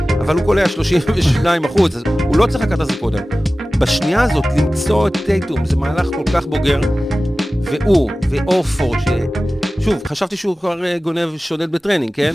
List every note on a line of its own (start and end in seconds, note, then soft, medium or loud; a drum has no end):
0.08 0.29 F1 loud
0.08 2.01 D#4 medium
0.08 0.19 F4 medium
0.08 2.02 G4 medium
0.08 2.02 G#4 medium
0.08 2.02 C5 medium
0.08 kick loud
0.08 closed hi-hat loud
0.23 muted clean electric guitar stroke soft
0.37 0.57 F1 medium
0.37 0.47 G#3 medium
0.37 closed hi-hat medium
0.52 closed hi-hat soft
0.65 muted clean electric guitar stroke soft
0.65 snare loud
0.65 closed hi-hat medium
0.79 0.89 G#1 medium
0.93 1.03 A#3 medium
0.93 closed hi-hat medium
1.07 1.17 F1 loud
1.07 1.17 A#3 medium
1.07 closed hi-hat soft
1.21 1.41 F1 loud
1.21 kick loud
1.21 closed hi-hat loud
1.35 1.45 A#3 medium
1.49 muted clean electric guitar stroke soft
1.49 closed hi-hat medium
1.63 1.73 C4 medium
1.63 closed hi-hat soft
1.77 1.87 F2 medium
1.77 muted clean electric guitar stroke soft
1.77 snare loud
1.77 closed hi-hat medium
1.92 closed hi-hat soft
2.05 2.15 A#1 medium
2.05 2.12 C4 medium
2.05 2.15 D#4 medium
2.05 4.26 D#4 medium
2.05 4.26 G#4 medium
2.05 3.71 C5 medium
2.05 open hi-hat medium
2.12 4.29 C#4 medium
2.19 2.29 G#1 medium
2.19 2.29 F4 medium
2.19 kick medium
2.19 closed hi-hat medium
2.33 2.53 A#1 medium
2.33 2.43 A#3 medium
2.33 kick loud
2.33 closed hi-hat loud
2.47 muted clean electric guitar stroke soft
2.61 2.81 A#1 medium
2.61 2.71 G#3 medium
2.61 closed hi-hat medium
2.76 closed hi-hat soft
2.89 muted clean electric guitar stroke soft
2.89 snare loud
2.89 closed hi-hat medium
3.04 3.14 A#1 medium
3.17 3.27 A#3 medium
3.17 closed hi-hat medium
3.31 3.42 G#1 medium
3.31 3.41 A#3 medium
3.31 closed hi-hat soft
3.46 kick loud
3.46 closed hi-hat loud
3.60 3.69 A#3 medium
3.73 3.93 A#1 loud
3.73 muted clean electric guitar stroke soft
3.73 kick loud
3.73 closed hi-hat medium
3.87 3.97 C#4 medium
3.87 4.02 C5 medium
3.87 4.01 D#5 medium
3.87 closed hi-hat medium
4.01 4.16 C#5 medium
4.01 4.15 F5 medium
4.01 muted clean electric guitar stroke soft
4.01 snare loud
4.01 closed hi-hat medium
4.16 4.26 G#1 medium
4.16 4.30 D#5 medium
4.16 4.29 G5 medium
4.16 closed hi-hat soft
4.30 4.40 C2 medium
4.30 4.39 D#4 medium
4.30 4.43 F5 medium
4.30 4.43 G#5 medium
4.30 open hi-hat medium
4.44 4.54 C#2 medium
4.44 4.54 F4 medium
4.44 4.57 C5 medium
4.44 4.71 D#5 medium
4.44 closed hi-hat medium
4.57 4.78 D#2 loud
4.57 5.95 C#4 medium
4.57 4.68 D#4 medium
4.57 5.95 F4 medium
4.57 5.95 G4 medium
4.57 5.96 C5 medium
4.57 kick loud
4.57 closed hi-hat loud
4.72 muted clean electric guitar stroke soft
4.72 closed hi-hat soft
4.86 5.06 D#2 loud
4.86 4.96 G3 medium
4.86 closed hi-hat medium
5.01 closed hi-hat soft
5.14 muted clean electric guitar stroke soft
5.14 snare loud
5.14 closed hi-hat medium
5.28 5.38 F2 medium
5.42 5.52 A#3 medium
5.42 closed hi-hat medium
5.56 5.66 D#2 loud
5.56 5.66 A#3 medium
5.56 closed hi-hat soft
5.70 5.90 D#2 medium
5.70 kick loud
5.70 closed hi-hat loud
5.85 5.94 A#3 medium
5.85 closed hi-hat soft
5.97 6.80 C#4 medium
5.97 6.82 F4 medium
5.97 6.82 G4 soft
5.97 6.82 A#4 medium
5.97 muted clean electric guitar stroke soft
5.97 kick loud
5.97 closed hi-hat medium
6.13 6.22 C#4 medium
6.13 closed hi-hat soft
6.26 6.36 A#1 medium
6.26 muted clean electric guitar stroke soft
6.26 snare loud
6.26 closed hi-hat medium
6.41 closed hi-hat soft
6.54 6.64 G1 medium
6.54 6.64 D#4 medium
6.54 closed hi-hat medium
6.68 6.82 G#1 medium
6.68 6.79 F4 medium
6.68 kick medium
6.68 closed hi-hat medium
6.81 7.02 A#1 loud
6.81 6.92 A#3 medium
6.81 9.02 C#4 medium
6.81 9.02 D#4 medium
6.81 9.02 G#4 medium
6.81 9.03 C5 medium
6.81 kick loud
6.81 closed hi-hat loud
6.97 muted clean electric guitar stroke soft
7.10 7.30 A#1 medium
7.10 7.21 G#3 medium
7.10 closed hi-hat medium
7.25 closed hi-hat soft
7.39 muted clean electric guitar stroke soft
7.39 snare loud
7.39 closed hi-hat medium
7.52 7.62 A#1 medium
7.66 7.76 A#3 medium
7.66 closed hi-hat medium
7.80 7.90 G#1 medium
7.80 7.90 A#3 medium
7.80 closed hi-hat soft
7.95 kick loud
7.95 closed hi-hat loud
8.09 8.18 A#3 medium
8.22 8.42 A#1 medium
8.22 muted clean electric guitar stroke soft
8.22 kick medium
8.22 closed hi-hat medium
8.37 8.47 C#4 medium
8.37 closed hi-hat medium
8.51 muted clean electric guitar stroke soft
8.51 snare loud
8.51 closed hi-hat loud
8.65 8.74 G#1 medium
8.65 closed hi-hat soft
8.79 8.88 F1 medium
8.79 8.89 D#4 medium
8.79 open hi-hat medium
8.93 9.02 G1 medium
8.93 9.03 F4 medium
8.93 closed hi-hat medium
9.06 9.26 F1 loud
9.06 10.07 D#4 medium
9.06 9.17 F4 medium
9.06 10.07 G4 medium
9.06 10.07 G#4 medium
9.06 10.07 C5 medium
9.06 kick loud
9.06 closed hi-hat loud
9.21 muted clean electric guitar stroke soft
9.35 9.54 F1 medium
9.35 9.44 G#3 medium
9.35 closed hi-hat medium
9.49 closed hi-hat soft
9.63 muted clean electric guitar stroke soft
9.63 snare loud
9.63 closed hi-hat medium
9.77 9.87 G#1 medium
9.90 10.01 A#3 medium
9.90 closed hi-hat medium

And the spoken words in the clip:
אבל הוא קולע 32 אחוז, אז הוא לא צריך לקחת את הזריקות האלה. בשנייה הזאת, למצוא את טייטום, זה מהלך כל כך בוגר, והוא, והורפורד. שוב, חשבתי שהוא כבר אה, גונב שודד בטרנינג, כן?